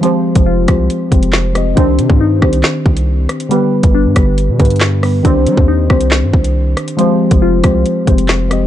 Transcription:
<<
  \new Staff \with { instrumentName = "Synth pluck" } { \time 4/4 \key c \minor \tempo 4 = 138 f4 f'2. | c'4 ees'2. | g4 d'2. | c'4 ees'2. |
f4 f'2. | }
  \new Staff \with { instrumentName = "Synth keys" } { \time 4/4 \key c \minor <f aes c' g' c''>4 r8 <f aes c' g' c''>8 r8 <f aes c' g' c''>8 r8 <f aes c' g' ees''>8 | <ees c' d' g' c''>4 r8 <ees c' d' g' c''>4. r4 | <d g b g' b'>4 r8 <d g b g' b'>8 r8 <d g b g' b'>8 r8 <d g b g' b'>8 | <ees c' d' g' c''>4 r8 <ees c' d' g' c''>4. r4 |
<f aes c' g' c''>4 r8 <f aes c' g' c''>8 r8 <f aes c' g' c''>8 r8 <f aes c' g' ees''>8 | }
  \new Staff \with { instrumentName = "808-style bass" } { \clef bass \time 4/4 \key c \minor r8. f,,8. c,8 r8 f,,4. | c,8 c16 g,8. c,8 r8 c,4 r8 | r8. g,,8 g,16 g,,8. b,16 g,4. | c,8 g16 ees,8. c,8. g,16 c,4 r8 |
r8. f,,8. c,8 r8 f,,4. | }
  \new DrumStaff \with { instrumentName = "Drums" } \drummode { \time 4/4 hh8. <hh bd>16 r8 <hh bd ss>8 hh8 <hh bd>16 hh16 <hc sn>8 <hh ss>8 | <hh bd>8 hh16 bd16 r8 <bd ss>16 hh16 <hc sn>8 bd16 hh16 r8 <hh ss>16 hh16 | hh8. <hh bd>16 r8 <hh bd ss>8 hh8 <hh bd>32 hh32 hh32 hh32 <hc sn>8 <hho ss>8 | <hh bd>8 hh16 bd16 r8 <bd ss>16 hh16 <hc sn>8 bd16 hh16 r8 <hh ss>16 hh16 |
hh8. <hh bd>16 r8 <hh bd ss>8 hh8 <hh bd>16 hh16 <hc sn>8 <hh ss>8 | }
>>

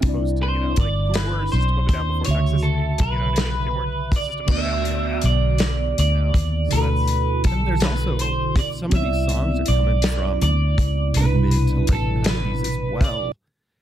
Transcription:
<<
  \new Staff \with { instrumentName = "Clean electric guitar" } { \time 6/8 \key d \mixolydian \tempo 4. = 54 << { r2. | r4. b'4 d''8 | e''4 d''4 d''4 | b'4 a'8 b'8 c''8 d''8 |
e''4 d''4 d''4 | b'4 a'8 b'4 d''8 | } \\ { r8 c''8 d''8 b'8 c''8 c''8 | cis''8 a'8 b'4. r8 | r2. | r2. |
r2. | r2. | } >> }
  \new Staff \with { instrumentName = "Tine electric piano" } { \time 6/8 \key d \mixolydian <c' d' e' d''>2. | <cis d fis' e''>2. | <d b fis' d''>2. | <b, d e' fis' a'>2. |
<b c' e' cis'' d''>2. | <b, c d' e' b'>2. | }
  \new Staff \with { instrumentName = "Fingered electric bass" } { \clef bass \time 6/8 \key d \mixolydian c,4 g,,4 b,,8 ees,8 | d,4 b,,2 | d,4 b,,4 d,8 ees,8 | d,4 b,,2 |
c,4 b,,4 d,8 cis,8 | c,4 a,,2 | }
  \new DrumStaff \with { instrumentName = "Drums" } \drummode { \time 6/8 <hh bd>4 <hh bd>8 <hh sn>4 <hh bd>8 | hh4 <hh bd>8 <hh sn>4 <hh bd>8 | <cymc bd>8 hh8 hh8 <hh sn>8 hh8 <hh bd>8 | hh8 hh8 <hh bd>8 <hh sn>8 hh8 <hh bd>8 |
<hh bd>8 hh8 hh8 <hh sn>8 hh8 <hh bd>8 | hh8 hh8 <hh bd>8 <hh sn>8 hh8 <hh bd>8 | }
>>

